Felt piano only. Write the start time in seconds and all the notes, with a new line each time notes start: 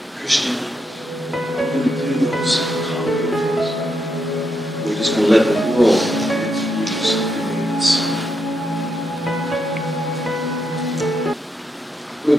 1.33 B4
1.58 C#5
2.33 B4
3.07 A4
3.32 G#4
3.57 E5
5.31 C#5
5.56 D#5
6.30 C#5
7.03 A4
9.27 B4
9.52 C#5
10.26 B4
11.00 A4
11.26 G#4